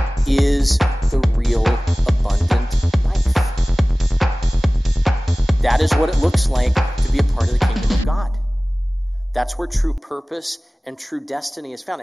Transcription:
0.06 closed hi-hat
0.17 F1, open hi-hat
0.28 F1, closed hi-hat
0.38 kick, closed hi-hat
0.49 F1, closed hi-hat
0.60 F1, open hi-hat
0.70 C2, closed hi-hat
0.81 kick, clap, closed hi-hat
0.92 closed hi-hat
1.02 F1, open hi-hat
1.13 F1, closed hi-hat
1.23 kick, closed hi-hat
1.34 F1, closed hi-hat
1.45 F1, open hi-hat, ride
1.55 F1, closed hi-hat
1.66 kick, clap, closed hi-hat
1.77 closed hi-hat
1.87 F2, open hi-hat, ride
1.98 F1, closed hi-hat
2.09 kick, closed hi-hat
2.19 F1, closed hi-hat
2.30 F1, open hi-hat, ride
2.41 F2, closed hi-hat
2.51 kick, clap, closed hi-hat
2.62 closed hi-hat
2.72 F1, open hi-hat, ride
2.83 F2, closed hi-hat
2.94 kick, closed hi-hat
3.04 F1, closed hi-hat
3.15 F1, open hi-hat, ride
3.26 C2, closed hi-hat
3.36 kick, clap, closed hi-hat
3.47 closed hi-hat
3.58 F1, open hi-hat, ride
3.68 F1, closed hi-hat
3.79 kick, closed hi-hat
3.89 F1, closed hi-hat
4.00 F1, open hi-hat, ride
4.11 F1, closed hi-hat
4.21 kick, clap, closed hi-hat
4.32 closed hi-hat
4.43 F1, open hi-hat, ride
4.53 F1, closed hi-hat
4.64 kick, closed hi-hat
4.75 F1, closed hi-hat
4.85 F1, open hi-hat, ride
4.96 F1, closed hi-hat
5.06 kick, clap, closed hi-hat
5.17 closed hi-hat
5.28 F2, open hi-hat, ride
5.38 F1, closed hi-hat
5.49 kick, closed hi-hat
5.60 F1, closed hi-hat
5.70 F1, open hi-hat, ride
5.81 F2, closed hi-hat
5.92 kick, clap, closed hi-hat
6.02 closed hi-hat
6.13 F1, open hi-hat, ride
6.24 F2, closed hi-hat
6.34 kick, closed hi-hat
6.45 F1, closed hi-hat
6.55 F1, open hi-hat, ride
6.66 C2, closed hi-hat
6.77 kick, clap, closed hi-hat
6.87 closed hi-hat
6.98 F1, open hi-hat, ride
7.09 F1, closed hi-hat
7.19 kick, closed hi-hat
7.30 F1, closed hi-hat
7.40 F2, open hi-hat, ride
7.51 F1, closed hi-hat
7.62 kick, snare, clap, closed hi-hat
7.72 snare, closed hi-hat
7.83 D#1, open hi-hat, ride
7.90 A1, snare, closed hi-hat
8.04 F1
9.75 F1

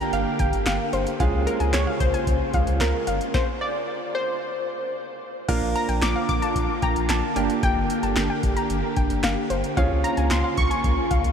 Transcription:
Already playing: D3 A#3 D4 G4 A#4 G5
0.00 A#5, closed hi-hat
0.13 G1 F5, closed hi-hat
0.39 G1 G5, kick, closed hi-hat
0.53 G1, closed hi-hat
0.66 G1 F5, snare, clap, closed hi-hat
0.93 G1 C5, closed hi-hat
1.07 closed hi-hat
1.20 C#2 C#3 G#3 C#4 F4 G#4 F5, kick, closed hi-hat
1.33 C#2
1.47 A#4, closed hi-hat
1.60 C#2 G#5, closed hi-hat
1.74 C#2 C#5, snare, clap, closed hi-hat
1.87 F5
2.00 C#2 C5, kick, closed hi-hat
2.14 G#5, closed hi-hat
2.27 C#2, kick, closed hi-hat
2.54 C#2 G#3 C#4 F4 G#4 F5, kick, closed hi-hat
2.67 C#2, closed hi-hat
2.80 C#2 A#4, snare, clap, closed hi-hat
3.07 G1 F5, closed hi-hat
3.21 closed hi-hat
3.34 C5, kick, snare
3.61 D5
4.15 C5
5.48 A#1 D3 A#3 D4 F4 A#4 F5, kick, closed hi-hat, crash
5.62 A#1
5.76 A#5, closed hi-hat
5.89 A#1 G5, closed hi-hat
6.02 A#1 D6, snare, clap, closed hi-hat
6.16 F5
6.29 A#1 D6, kick, closed hi-hat
6.42 A5, closed hi-hat
6.56 A#1, kick, closed hi-hat
6.82 A#1 G5 A#5, kick, closed hi-hat
6.96 A#1, closed hi-hat
7.09 A#1 A5, snare, clap, closed hi-hat
7.36 G1 D3 A#3 D4 G4 A#4 G5, closed hi-hat
7.50 closed hi-hat
7.63 G1 G5, kick, closed hi-hat
7.76 G1
7.90 closed hi-hat
8.03 G1 A5, closed hi-hat
8.16 G1, snare, clap, closed hi-hat
8.30 G5
8.43 G1, kick, closed hi-hat
8.57 A#5, closed hi-hat
8.70 G1, closed hi-hat
8.96 G1 G5, kick, closed hi-hat
9.10 G1, closed hi-hat
9.23 G1 F5, snare, clap, closed hi-hat
9.50 G1 C5, closed hi-hat
9.64 closed hi-hat
9.77 C#2 C#3 A#3 C#4 F4 G#4 C#5 F5, kick, closed hi-hat
9.91 C#2
10.04 A#5, closed hi-hat
10.17 C#2 G#5, closed hi-hat
10.31 C#2 C6, snare, clap, closed hi-hat
10.44 F5
10.57 C#2 C#6, kick, closed hi-hat
10.71 G#5, closed hi-hat
10.84 C#2, kick, closed hi-hat
11.11 C#2 F5, kick, closed hi-hat
11.24 C#2, closed hi-hat

